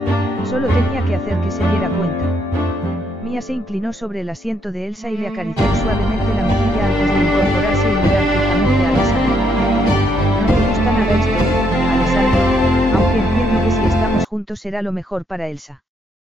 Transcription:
Already playing: A#2 D4 G4 D5
0.07 G2 A#3 D4
0.37 G2 G3 A3 C4
0.68 F2 A3 C4 D4 F4 D5, taiko
1.00 F2 G3 C4
1.30 F2 A3 D4
1.60 F2 A3 D4
1.91 F2 F3 G3 C4
2.21 F2 A3 D4
2.52 F2 A3 D4
2.83 F2 F3 G3 C4
4.98 A3
5.58 G1 G2 G3 A#3 D4 G4 D5 G5, taiko, impact
5.89 G2 F4
6.20 G1 G2 G4 D5
6.50 G1 G2 G4 D5, taiko
6.80 G1 G3 D4 G4 A#4 C5
7.11 G1 G3 G4 A4 D5
7.42 G1 G2 G4 D5, taiko
7.72 G1 G2 G4 C5
8.03 G1 G2 D4 G4 D5, taiko
8.34 G2 F4
8.64 G1 G2 C4 E4 G4 D5
8.95 G1 G2 A#3 G4 D5, taiko
9.12 C4
9.26 G1 G3 A#3 G4 C5
9.56 G1 G3 G4 D5
9.87 G1 G2 G3 D4 G4 D5, taiko
10.18 G1 G2 E4 G4 C5
10.48 F1 F2 A3 C4 F4 C5 F5 A5, taiko
10.80 F2 A4
11.09 F1 F2 C5 F5
11.40 F1 F2 C5 F5, taiko
11.71 F1 F3 C4 F4 C5 E5
12.02 F1 F3 A4 C5 F5
12.32 F1 F2 G4 C5 F5, taiko
12.62 F1 F2 F4 C5 E5
12.93 F1 F2 A3 C4 C5 F5, taiko
13.24 F2
13.55 F1 F2 C5 F5
13.84 F1 F2 C5 F5, taiko
14.15 F1 F3 C5 E5

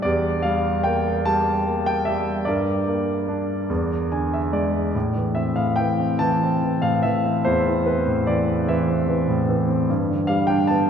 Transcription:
0.02 E2 G4 D5
0.42 G3 F5
0.84 A#3 G5
1.25 G3 A5
1.66 A#3
1.86 G5
2.05 G3 E5
2.45 G2 A#4 D5
2.88 A#3
3.28 D4
3.70 E2
4.12 D3 G#5
4.34 E5
4.52 G#3 D5
4.95 A2
5.16 E3
5.35 C4 E5
5.56 A2 F5
5.76 E3 G5
6.00 C4
6.19 E3 A5
6.43 C4
6.63 E3
6.82 A2 F5
7.03 E3 E5
7.25 C4
7.45 E2 E4 C5
7.66 E3
7.86 C4 B4
8.07 A2
8.27 E3 D5
8.47 C4
8.68 E3 E5
8.88 C4
9.08 E3
9.28 A2
9.48 E3
9.69 C4
9.90 G2
10.10 D3
10.27 G3 F5
10.47 D4 G5
10.67 B3 A5

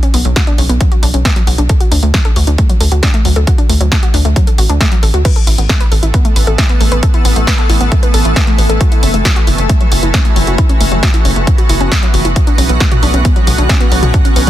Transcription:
0.03 C#4, closed hi-hat
0.14 B1 B3, open hi-hat
0.25 B1 F#3, closed hi-hat
0.36 F#4, kick, snare, closed hi-hat
0.47 D4, closed hi-hat
0.58 B1 C#4, open hi-hat
0.69 B1 B3, closed hi-hat
0.81 F#3, kick, closed hi-hat
0.92 F#4, closed hi-hat
1.03 B1 D4, open hi-hat
1.14 B1 C#4, closed hi-hat
1.25 B3, kick, snare, closed hi-hat
1.36 F#3, closed hi-hat
1.47 B1 F#4, open hi-hat
1.58 B1 D4, closed hi-hat
1.69 A4, kick, closed hi-hat
1.80 F#4, closed hi-hat
1.92 D2 D4, open hi-hat
2.03 D2 A3, closed hi-hat
2.14 F#3, kick, snare, closed hi-hat
2.25 A4, closed hi-hat
2.36 D2 F#4, open hi-hat
2.47 D2 D4, closed hi-hat
2.58 A3, kick, closed hi-hat
2.69 F#3, closed hi-hat
2.81 D2 A4, open hi-hat
2.92 D2 F#4, closed hi-hat
3.03 D4, kick, snare, closed hi-hat
3.14 A3, closed hi-hat
3.25 D2 F#3, open hi-hat
3.36 D2 A4, closed hi-hat
3.47 F#4, kick, closed hi-hat
3.58 D4, closed hi-hat
3.69 D2 A3, open hi-hat
3.81 D2 F#3, closed hi-hat
3.92 A4, kick, snare, closed hi-hat
4.03 F#4, closed hi-hat
4.14 D2 D4, open hi-hat
4.25 D2 A3, closed hi-hat
4.36 F#3, kick, closed hi-hat
4.47 A4, closed hi-hat
4.58 A1 F#4, open hi-hat
4.69 D2 D4, closed hi-hat
4.81 A3, kick, snare, closed hi-hat
4.92 F#3, closed hi-hat
5.03 A1 A4, open hi-hat
5.14 D2 F#4, closed hi-hat
5.25 E3 A3 B3 A4 B4, kick, closed hi-hat, crash
5.36 A4, closed hi-hat
5.47 A1 E4, open hi-hat
5.58 A1 B3, closed hi-hat
5.69 A3, kick, snare, closed hi-hat
5.80 B4, closed hi-hat
5.92 A1 A4, open hi-hat
6.03 A1 E4, closed hi-hat
6.14 B3, kick, closed hi-hat
6.25 A3, closed hi-hat
6.36 A1 B4, open hi-hat
6.47 A1 A4, closed hi-hat
6.58 E4, kick, snare, closed hi-hat
6.69 B3, closed hi-hat
6.81 A1 A3, open hi-hat
6.92 A1 B4, closed hi-hat
7.03 A4, kick, closed hi-hat
7.14 E4, closed hi-hat
7.25 A1 B3, open hi-hat
7.36 A1 A3, closed hi-hat
7.47 B4, kick, snare, closed hi-hat
7.58 A4, closed hi-hat
7.70 A1 E4, open hi-hat
7.81 A1 B3, closed hi-hat
7.92 A3, kick, closed hi-hat
8.03 B4, closed hi-hat
8.14 A1 A4, open hi-hat
8.25 A1 E4, closed hi-hat
8.36 B3, kick, snare, closed hi-hat
8.47 A3, closed hi-hat
8.58 A1 B4, open hi-hat
8.69 A1 A4, closed hi-hat
8.81 C#4 F#4, kick, closed hi-hat
8.92 E4, closed hi-hat
9.03 F#1 C#4, open hi-hat
9.14 F#1 A3, closed hi-hat
9.25 F#3, kick, snare, closed hi-hat
9.36 F#4, closed hi-hat
9.47 F#1 E4, open hi-hat
9.58 F#1 C#4, closed hi-hat
9.69 A3, kick, closed hi-hat
9.81 F#3, closed hi-hat
9.92 F#1 F#4, open hi-hat
10.03 F#1 E4, closed hi-hat
10.14 C#4, kick, snare, closed hi-hat
10.25 A3, closed hi-hat
10.36 F#1 F#3, open hi-hat
10.47 F#1 F#4, closed hi-hat
10.58 B3 E4, kick, closed hi-hat
10.69 C#4, closed hi-hat
10.81 F#1 A3, open hi-hat
10.92 F#1 F#3, closed hi-hat
11.03 F#4, kick, snare, closed hi-hat
11.14 E4, closed hi-hat
11.25 F#1 C#4, open hi-hat
11.36 F#1 A3, closed hi-hat
11.47 F#3, kick, closed hi-hat
11.58 F#4, closed hi-hat
11.69 F#1 E4, open hi-hat
11.80 F#1 C#4, closed hi-hat
11.92 A3, kick, snare, closed hi-hat
12.03 F#3, closed hi-hat
12.14 F#1 F#4, open hi-hat
12.25 F#1 E4, closed hi-hat
12.36 D3 C#4 F#4, kick, closed hi-hat
12.47 D4, closed hi-hat
12.58 B1 C#4, open hi-hat
12.69 B1 B3, closed hi-hat
12.80 F#3, kick, snare, closed hi-hat
12.92 F#4, closed hi-hat, mid tom
13.03 B1 D4, open hi-hat
13.14 B1 C#4, closed hi-hat
13.25 B3, kick, closed hi-hat
13.36 F#3, closed hi-hat
13.47 B1 F#4, open hi-hat, mid tom
13.58 B1 D4, closed hi-hat
13.69 C#4, kick, snare, closed hi-hat
13.80 B3, closed hi-hat
13.92 B1 F#3, open hi-hat
14.03 B1 F#4, closed hi-hat, mid tom
14.14 D4, kick, closed hi-hat
14.25 C#4, closed hi-hat
14.36 B1 B3, open hi-hat

